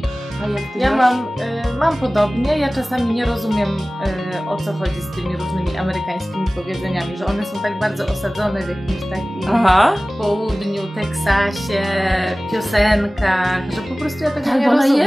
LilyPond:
<<
  \new Staff \with { instrumentName = "Clean electric guitar" } { \time 6/8 \key des \lydian \tempo 4. = 75 des''8 bes'16 c''16 aes'8 c''16 des''16 bes'8 c''16 aes'16 | des''8 bes'16 c''16 aes'8 c''16 des''16 bes'8 c''16 aes'16 | des''8 bes'16 c''16 bes'8 c''16 des''16 bes'8 c''16 bes'16 | des''8 bes'16 c''16 bes'8 c''16 des''16 bes'8 c''16 bes'16 |
des''8 bes'16 c''16 aes'8 c''16 des''16 bes'8 c''16 aes'16 | des''8 bes'16 c''16 aes'8 c''16 des''16 bes'8 c''16 aes'16 | des''8 bes'16 c''16 bes'8 c''16 des''16 bes'8 c''16 bes'16 | c''8 bes'16 c''16 aes'8 c''16 des''16 bes'8 c''16 aes'16 |
c''8 f''16 c''16 aes'8 bes'16 c''16 aes'8 c''16 bes'16 | }
  \new Staff \with { instrumentName = "Clean electric guitar" } { \time 6/8 \key des \lydian << { f'8 bes16 c'8. des'4 f'8 | f'8 c'4 des'4 f'8 | g'8 bes16 des'8. ees'4 f'8 | g'8 des'2~ des'8 |
f'8 c'4 des'4 f'8 | f'8 c'4 des'4 f'8 | g'8 bes16 des'8. c'16 ees'8. f'8 | aes'8 bes16 c'8. ees'4 f'16 aes'16 |
aes'4. c'16 ees'8. aes'8 | } \\ { <des f>4 f4 aes,4 | des4 f4 aes,4 | ees4 g4 ees4 | ees4 g8 g8 f8 ees8 |
des4 f4 aes,4 | des4 f4 aes,4 | ees4 g4 ees4 | f,4 f4 c4 |
f,4 f4 c4 | } >> }
  \new Staff \with { instrumentName = "Picked electric bass" } { \clef bass \time 6/8 \key des \lydian des,16 r16 c,16 des,8 r4 r16 des8 | c,8 aes,,16 des,4.~ des,16 f,16 r16 | ees,16 r16 des,16 ees,8 r4 r16 ees8 | des,8 bes,,16 ees,4.~ ees,16 aes,16 r16 |
des,16 r16 c,16 des,8 r4 r16 des8 | c,8 aes,,16 des,4.~ des,16 d,16 r16 | ees,16 r16 des,16 ees,8 r4 r16 ees,8 | f,8 c,16 f,4.~ f,16 aes,16 r16 |
f,16 r16 f,16 r16 c,8. f,4~ f,16 | }
  \new DrumStaff \with { instrumentName = "Drums" } \drummode { \time 6/8 <cymc bd>8 hh8 hh8 <hh bd sn>8 hh8 hh8 | <hh bd>8 hh8 hh8 <hh bd sn>8 hh8 hh8 | <hh bd>8 hh8 hh8 <hh bd sn>8 hh8 hh8 | <hh bd>8 hh8 hh8 <hh bd sn>8 hh8 hh8 |
<hh bd>8 hh8 hh8 <hh bd sn>8 hh8 hh8 | <hh bd>8 hh8 hh8 <hh bd sn>8 hh8 hh8 | <hh bd>8 hh8 hh8 <hh bd sn>8 hh8 hh8 | <hh bd>8 hh8 hh8 bd16 sn8 sn16 sn16 bd16 |
<hh bd>8 <hh bd>8 hh8 <hh sn>8 hh8 hh8 | }
>>